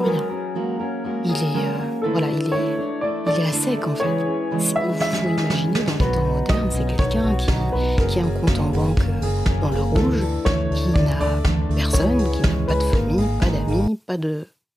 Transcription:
<<
  \new Staff \with { instrumentName = "Upright piano" } { \time 4/4 \key fis \mixolydian \tempo 4 = 121 ais'2. r4 | a'4 cis''4 d''8 d''4. | cis''4. e''8 e''4 r4 | b'4 dis''4 cis''4. b'8 |
ais'2. r4 | a'4 cis''4 d''8 d''4. | cis''4. b'8 ais'4 r4 | }
  \new Staff \with { instrumentName = "Clean electric guitar" } { \time 4/4 \key fis \mixolydian <fis gis'>8 cis'8 ais8 cis'8 ais8 gis'8 cis'8 ais8 | <e a'>8 d'8 a8 d'8 a8 a'8 d'8 a8 | <e gis'>8 cis'8 gis8 b16 cis'16 gis8 gis'8 cis'8 gis8 | <fis fis'>8 dis'8 b8 cis'16 dis'16 b8 fis'8 dis'8 b8 |
<fis gis'>8 cis'8 ais8 b16 cis'16 ais8 gis'8 cis'8 ais8 | <e a'>8 d'8 a8 d'8 a8 a'8 d'8 a8 | <e gis'>8 b16 cis'16 gis8 cis'8 ais8 gis'8 dis'8 ais8 | }
  \new Staff \with { instrumentName = "Steel-string acoustic guitar" } { \time 4/4 \key fis \mixolydian <fis gis cis' fis' ais'>8 <cis' fis' ais'>8 <fis gis cis' fis' ais'>8 <cis' fis' ais'>8 <gis cis' fis' ais'>8 <cis' fis' ais'>8 <fis gis cis' fis' ais'>8 <cis' fis' ais'>8 | <d a d' e' a'>8 <d' e' a'>8 <d a d' e' a'>8 <d' e' a'>8 <a d' e' a'>8 <d' e' a'>8 <d a d' e' a'>8 <d' e' a'>8 | <cis e gis cis' gis'>8 <gis cis' gis'>8 <cis e gis cis' gis'>8 <gis cis' gis'>8 <e gis cis' gis'>8 <gis cis' gis'>8 <cis e gis cis' gis'>8 <gis cis' gis'>8 | <b, fis b dis' fis'>8 <b dis' fis'>8 <b, fis b dis' fis'>8 <b dis' fis'>8 <fis b dis' fis'>8 <b dis' fis'>8 <b, fis b dis' fis'>8 <b dis' fis'>8 |
<fis ais cis' gis'>8 <ais cis' gis'>8 <fis ais cis' gis'>8 <ais cis' gis'>8 <fis ais cis' gis'>8 <ais cis' gis'>8 <fis ais cis' gis'>8 <ais cis' gis'>8 | <d e a d' a'>8 <a d' a'>8 <d e a d' a'>8 <a d' a'>8 <e a d' a'>8 <a d' a'>8 <d e a d' a'>8 <a d' a'>8 | <cis e gis cis' gis'>8 <gis cis' gis'>8 <cis e gis cis' gis'>8 <gis cis' gis'>8 <gis ais dis' gis'>8 <ais dis' gis'>8 <gis ais dis' gis'>8 <ais dis' gis'>8 | }
  \new Staff \with { instrumentName = "Fingered electric bass" } { \clef bass \time 4/4 \key fis \mixolydian r1 | r1 | r1 | b,,4 b,,8 b,,8 b,,8 b,,8 b,,8 b,,8 |
fis,,4 fis,,8 fis,,8 fis,,8 fis,,8 fis,,8 fis,,8 | d,4 d,8 d,8 d,8 d,8 d,8 d,8 | cis,4 cis,8 cis,8 gis,,8 gis,,8 gis,,8 gis,,8 | }
  \new DrumStaff \with { instrumentName = "Drums" } \drummode { \time 4/4 r4 r4 r4 r4 | r4 r4 r4 r4 | r4 r4 sn16 sn8 sn16 sn8 sn16 sn16 | <hh bd>4 <hh bd sn>4 <hh bd>4 <hh bd sn>4 |
<hh bd>8 hho8 <hh bd sn>8 hho8 <hh bd>8 hho8 <hh bd sn>8 hho8 | <hh bd>8 hho8 <hh bd sn>8 hho8 <hh bd>8 hho8 <hh bd sn>8 hho8 | <hh bd>8 hho8 <hh bd sn>8 hho8 <hh bd>8 hho8 <hh bd sn>8 hho8 | }
>>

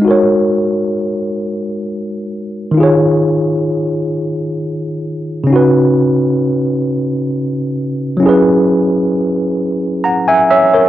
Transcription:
\new Staff \with { instrumentName = "Tine electric piano" } { \time 6/8 \key des \major \tempo 4. = 44 << { r2. | r2. | r2. | r2 <ges'' bes''>16 <fes'' aes''>16 <des'' fes''>16 <bes' des''>16 | } \\ { <aes ees' ges' bes' des''>2. | <ees ees' f' aes' des''>2. | <des des' ees' ges' ces''>2. | <ges des' fes' aes' ces''>2. | } >> }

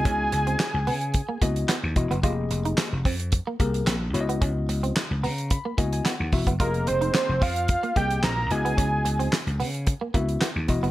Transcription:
<<
  \new Staff \with { instrumentName = "Analog synth lead" } { \time 4/4 \key des \lydian \tempo 4 = 110 aes''2~ aes''8 r4. | r1 | r1 | bes'8 c''8 c''8 f''4 g''8 bes''8 aes''8~ |
aes''4 r2. | }
  \new Staff \with { instrumentName = "Tine electric piano" } { \time 4/4 \key des \lydian << { r1 | r1 | r4. bes''8 ces'''8 aes''16 aes''16 ges''8 fes''8 | r1 |
r1 | } \\ { <ces' fes' ges' ees''>4 r4. <ces' fes' ges' ees''>8 r8 <ces' fes' ges' ees''>8 | <bes g' aes' ees''>4~ <bes g' aes' ees''>16 r4 r16 <bes g' aes' bes'>8 r8 <ces' fes' ges' des'' ees''>8~ | <ces' fes' ges' des'' ees''>4 r4. <ces' fes' ges' ees''>8 r8 <ces' fes' ges'>8 | <bes g' aes' ees''>4~ <bes g' aes' ees''>16 r4 r16 <bes g' aes' ees''>8 r8 <ces' fes' ges' ees''>8~ |
<ces' fes' ges' ees''>4 r4. <ces' fes' ges' fes''>8 r8 <ces' fes' ges' ees''>8 | } >> }
  \new Staff \with { instrumentName = "Clean electric guitar" } { \time 4/4 \key des \lydian des'16 r8 c'16 r8 ces'16 r8 bes16 bes16 r16 ces'16 r8 ces'16 | f'16 r8 ees'16 r8 c'16 r8 bes16 bes16 r16 c'16 r8 ces'16 | des'16 r8 c'16 r8 ces'16 r8 bes16 bes16 r16 ces'16 r8 ces'16 | f'16 r8 ees'16 r8 c'16 r8 bes16 bes16 r16 c'16 r8 ces'16 |
des'16 r8 c'16 r8 ces'16 r8 bes16 bes16 r16 ces'16 r8 ces'16 | }
  \new Staff \with { instrumentName = "Slap bass" } { \clef bass \time 4/4 \key des \lydian des,8 des,8 r16 des,16 des8. r16 des,8 r16 ees,16 fes,,16 ges,,16 | f,,8 f,,8 r16 f,,16 f,8. r16 c,8 bes,,8 des,8 | des,8 des,8 r16 des,16 des8. r16 des,8 r16 ees,16 fes,,16 ges,,16 | f,,8 f,,8 r16 f,,16 f,8. r16 c,8 bes,,8 des,8 |
des,8 des,8 r16 des,16 des8. r16 des,8 r16 ees,16 fes,,16 ges,,16 | }
  \new DrumStaff \with { instrumentName = "Drums" } \drummode { \time 4/4 <hh bd>8 hh16 hh16 <hc hh sn>8 hho16 hh16 <hh bd>8 <hh bd>16 hh16 <hc hh sn>8 <hh bd>16 hh16 | <hh bd>8 hh16 hh16 <hc hh sn>8 <hho bd>16 hh16 <hh bd>8 <hh bd>16 hh16 <hc hh sn>8 hh16 hh16 | <hh bd>8 hh16 hh16 <hc hh sn>8 hho16 hh16 <hh bd>8 <hh bd>16 hh16 <hc hh sn>8 <hho bd>16 <hh bd>16 | <hh bd>16 hh16 hh16 hh16 <hc hh sn>8 <hho bd>16 hh16 <hh bd>16 hh16 <hh bd>16 hh16 <hc hh sn>8 hh16 hh16 |
<hh bd>8 hh16 hh16 <hc hh sn>16 hh16 hho16 hh16 <hh bd>8 <hh bd>16 hh16 <hc hh sn>8 <hh bd>16 hh16 | }
>>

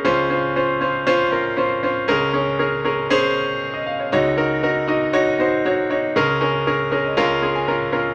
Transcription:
<<
  \new Staff \with { instrumentName = "Grand piano" } { \time 4/4 \key des \major \tempo 4 = 118 << { r1 | r2. r16 ees''16 f''16 des''16~ | des''16 r2. r8. | r4. des''16 ees''16 f''8. aes''16 bes''8 c'''8 | } \\ { <des' f' c''>8 <des' f' c''>8 <des' f' c''>8 <des' f' c''>8 <des' f' c''>8 <des' f' bes'>8 <des' f' c''>8 <des' f' c''>8 | <des' aes' bes'>8 <des' aes' des''>8 <des' aes' bes'>8 <des' aes' bes'>8 <des' aes' c''>8 r4. | <ees' ges' des''>8 <ees' ges' bes'>8 <ees' ges' bes'>8 <ees' ges' ees''>8 <ees' ges' des''>8 <ees' ges' c''>8 <ees' ges' des''>8 <ees' ges' des''>8 | <des' aes' bes'>8 <des' aes' bes'>8 <des' aes' bes'>8 <des' aes' bes'>8 <des' f' bes'>8 <des' f' aes'>8 <des' f' bes'>8 <des' f' bes'>8 | } >> }
  \new Staff \with { instrumentName = "Grand piano" } { \clef bass \time 4/4 \key des \major <des, des>1 | <des, des>1 | <des, des>1 | <des, des>2 <des, des>2 | }
>>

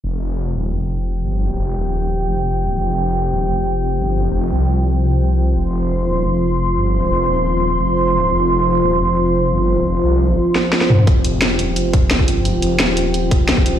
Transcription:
<<
  \new Staff \with { instrumentName = "Analog synth pad" } { \time 4/4 \key c \phrygian \tempo 4 = 174 << { g''1~ | g''1~ | g''1~ | g''1 |
c'''1~ | c'''1~ | c'''1~ | c'''1 |
g''1~ | g''1 | } \\ { <f' c''>1~ | <f' c''>1~ | <f' c''>1~ | <f' c''>1~ |
<f' c''>1~ | <f' c''>1~ | <f' c''>1~ | <f' c''>1~ |
<f' c''>1~ | <f' c''>1 | } >> }
  \new Staff \with { instrumentName = "Detuned saw bass" } { \clef bass \time 4/4 \key c \phrygian f,,4. ees,,8 f,,4. g,,8~ | g,,8 f,,8 ees,,4. f,,4. | f,,4. ees,,8 f,,4. g,,8~ | g,,8 f,,8 c,2. |
f,,4. ees,,8 f,,4. g,,8~ | g,,8 f,,8 ees,,4. f,,4. | f,,4. ees,,8 f,,4. g,,8~ | g,,8 f,,8 c,4 r2 |
f,,4. ees,,8 f,,4. g,,8~ | g,,8 f,,8 ees,,4. f,,4. | }
  \new DrumStaff \with { instrumentName = "Drums" } \drummode { \time 4/4 r4 r4 r4 r4 | r4 r4 r4 r4 | r4 r4 r4 r4 | r4 r4 r4 r4 |
r4 r4 r4 r4 | r4 r4 r4 r4 | r4 r4 r4 r4 | r4 r4 r8 sn8 sn16 sn16 toml16 toml16 |
<hh bd>8 hh8 <hh sn>8 hh8 hh8 <hh bd>8 <hh sn>16 bd16 hh8 | hh8 hh8 <hh sn>8 hh8 hh8 <hh bd>8 <hh sn>16 bd16 hh8 | }
>>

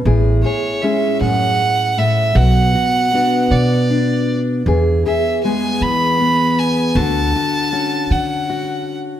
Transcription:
<<
  \new Staff \with { instrumentName = "Fiddle" } { \time 6/8 \key a \major \tempo 4. = 52 r8 cis''8 e''8 fis''4 e''8 | fis''4. d''4 r8 | r8 e''8 gis''8 b''4 gis''8 | a''4. fis''4 r8 | }
  \new Staff \with { instrumentName = "Steel-string acoustic guitar" } { \time 6/8 \key a \major << { gis'8 gis'8 <gis cis' gis'>2 | fis'8 fis'8 <b d' fis'>4 d'4 | gis'8 gis'8 <gis b gis'>4 b4 | fis'8 fis'8 <cis' fis'>4 fis'4 | } \\ { a,4. fis,8 r8 a,8 | b,2. | e,2. | d2. | } >> }
  \new Staff \with { instrumentName = "Upright bass" } { \clef bass \time 6/8 \key a \major a,,8 r4 a,4. | b,,8 r4 b,4. | e,8 r4 e4. | d,8 r4 d4. | }
>>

